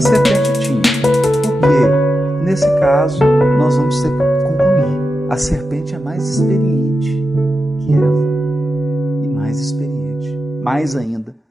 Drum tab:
HH |xxxxxxx-xxxxxxx-|----------------|----------------|----------------|
SD |--o-----o-------|----------------|----------------|----------------|

HH |----------------|----------------|----------------|
SD |----------------|----------------|----------------|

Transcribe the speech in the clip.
serpente tinha. Porque, nesse caso, nós vamos ter que concluir. A serpente é mais experiente que Eva e mais experiente, mais ainda,